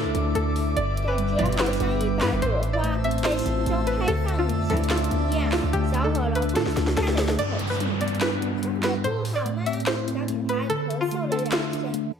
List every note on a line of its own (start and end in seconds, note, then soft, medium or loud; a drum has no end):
0.00 0.14 D3 medium
0.00 0.35 A3 loud
0.00 0.15 D4 medium
0.00 0.77 E4 loud
0.00 0.33 A4 medium
0.00 0.73 A4 medium
0.00 0.73 D5 medium
0.00 0.78 E5 loud
0.00 4.04 E5 medium
0.00 2.38 D6 loud
0.04 0.14 D2 loud
0.15 0.34 D2 loud
0.15 0.77 D4 medium
0.15 closed hi-hat medium
0.35 0.75 D2 loud
0.35 0.77 A3 medium
0.35 0.53 A4 medium
0.35 closed hi-hat medium
0.56 open hi-hat medium
0.76 1.36 G1 loud
0.76 1.80 G2 loud
0.76 2.40 B4 medium
0.76 1.06 D5 loud
0.76 2.40 G5 medium
0.76 closed hi-hat medium
0.97 closed hi-hat medium
1.08 1.37 B4 medium
1.18 2.00 G3 medium
1.18 closed hi-hat medium
1.39 1.78 G1 loud
1.39 1.56 B1 loud
1.39 1.56 G2 medium
1.39 1.56 E3 loud
1.39 1.79 B3 medium
1.39 1.57 D5 medium
1.39 closed hi-hat soft
1.46 closed hi-hat medium
1.52 closed hi-hat medium
1.58 2.42 D4 medium
1.58 2.18 B4 loud
1.58 snare loud
1.58 clap loud
1.58 closed hi-hat medium
1.66 closed hi-hat medium
1.73 closed hi-hat medium
1.80 2.23 G1 loud
1.80 2.42 B3 medium
1.80 closed hi-hat medium
2.01 2.42 G3 medium
2.01 closed hi-hat medium
2.21 2.31 G2 loud
2.21 2.40 B4 medium
2.21 snare medium
2.21 clap medium
2.21 open hi-hat medium
2.32 2.42 G1 loud
2.42 3.42 A1 loud
2.42 3.46 A2 medium
2.42 2.71 C5 medium
2.42 4.06 C5 medium
2.42 7.35 A5 medium
2.42 7.35 E6 loud
2.42 closed hi-hat medium
2.63 closed hi-hat medium
2.73 3.02 D5 medium
2.83 3.66 A3 medium
2.83 closed hi-hat medium
3.04 3.44 C4 medium
3.04 3.22 E5 medium
3.04 closed hi-hat soft
3.11 closed hi-hat medium
3.18 closed hi-hat medium
3.24 4.08 E4 loud
3.24 3.83 C5 medium
3.24 snare loud
3.24 clap loud
3.24 closed hi-hat medium
3.32 closed hi-hat medium
3.39 closed hi-hat medium
3.45 3.65 A1 loud
3.45 4.07 C4 medium
3.45 closed hi-hat medium
3.66 4.06 A1 loud
3.66 4.08 A3 medium
3.66 closed hi-hat medium
3.87 4.05 B4 medium
3.87 closed hi-hat medium
4.08 4.51 D2 loud
4.08 5.11 D3 medium
4.08 4.37 A4 loud
4.08 7.35 D5 medium
4.08 7.35 E5 medium
4.08 closed hi-hat medium
4.28 closed hi-hat medium
4.39 4.68 F4 medium
4.49 4.69 F2 loud
4.49 5.30 A3 medium
4.49 closed hi-hat medium
4.70 4.87 A1 loud
4.70 5.10 D2 loud
4.70 4.87 F2 medium
4.70 4.87 E3 loud
4.70 5.10 D4 medium
4.70 4.88 A4 medium
4.70 closed hi-hat soft
4.77 closed hi-hat medium
4.84 closed hi-hat medium
4.90 5.49 F4 medium
4.90 5.94 E5 loud
4.90 snare loud
4.90 clap loud
4.90 closed hi-hat medium
4.97 closed hi-hat medium
5.04 closed hi-hat medium
5.11 5.61 D2 loud
5.11 6.14 D4 medium
5.11 closed hi-hat medium
5.32 6.14 A3 loud
5.32 closed hi-hat medium
5.52 5.71 F4 medium
5.52 snare medium
5.52 clap medium
5.52 open hi-hat medium
5.63 5.73 D2 loud
5.73 6.58 D2 loud
5.73 6.77 D3 medium
5.73 6.02 G4 loud
5.73 closed hi-hat medium
5.94 closed hi-hat medium
6.04 6.33 A4 medium
6.15 6.96 A3 medium
6.15 closed hi-hat medium
6.35 6.76 D4 medium
6.35 6.54 B4 medium
6.35 closed hi-hat medium
6.35 open hi-hat medium
6.42 closed hi-hat medium
6.49 closed hi-hat soft
6.56 6.68 A2 loud
6.56 7.39 E4 loud
6.56 6.95 A4 medium
6.56 snare medium
6.56 closed hi-hat medium
6.66 6.76 D2 loud
6.66 snare medium
6.77 6.97 D2 loud
6.77 7.39 D4 medium
6.77 snare medium
6.77 closed hi-hat medium
6.87 snare medium
6.97 7.37 D2 loud
6.97 7.39 A3 medium
6.97 7.15 A4 medium
6.97 snare loud
6.97 closed hi-hat medium
7.08 snare medium
7.18 snare loud
7.18 open hi-hat medium
7.28 snare loud
7.39 8.42 G2 medium
7.39 7.68 D5 loud
7.39 closed hi-hat medium
7.39 downlifter medium
7.59 closed hi-hat medium
7.70 7.99 B4 medium
7.80 8.62 G3 medium
7.80 closed hi-hat medium
8.01 8.41 B3 medium
8.01 8.19 D5 medium
8.01 closed hi-hat medium
8.08 closed hi-hat medium
8.15 closed hi-hat soft
8.21 9.04 D4 medium
8.21 8.80 B4 loud
8.21 snare loud
8.21 clap loud
8.21 closed hi-hat medium
8.42 9.04 B3 medium
8.42 closed hi-hat medium
8.63 9.04 G3 medium
8.63 closed hi-hat medium
8.83 9.02 B4 medium
8.83 snare medium
8.83 clap medium
8.83 closed hi-hat medium
9.04 10.08 A2 loud
9.04 9.33 C5 medium
9.04 closed hi-hat medium
9.25 open hi-hat medium
9.35 9.65 D5 medium
9.46 10.28 A3 medium
9.46 closed hi-hat medium
9.66 10.06 C4 medium
9.66 9.84 E5 medium
9.66 closed hi-hat medium
9.73 closed hi-hat medium
9.80 closed hi-hat soft
9.86 10.70 E4 loud
9.86 10.45 C5 medium
9.86 snare loud
9.86 clap loud
9.86 closed hi-hat medium
10.07 10.70 C4 medium
10.07 closed hi-hat medium
10.28 10.70 A3 medium
10.28 closed hi-hat medium
10.49 10.67 B4 medium
10.49 closed hi-hat medium
10.70 11.73 D3 medium
10.70 10.99 A4 loud
10.70 closed hi-hat medium
10.90 closed hi-hat medium
11.01 11.30 F4 medium
11.11 11.92 A3 medium
11.11 closed hi-hat medium
11.32 11.72 D4 medium
11.32 11.50 A4 medium
11.32 closed hi-hat medium
11.39 closed hi-hat medium
11.46 closed hi-hat soft
11.52 12.11 F4 medium
11.52 12.13 E5 loud
11.52 snare loud
11.52 clap loud
11.52 closed hi-hat medium
11.73 12.13 D4 medium
11.73 closed hi-hat medium
11.94 12.13 A3 medium
11.94 closed hi-hat medium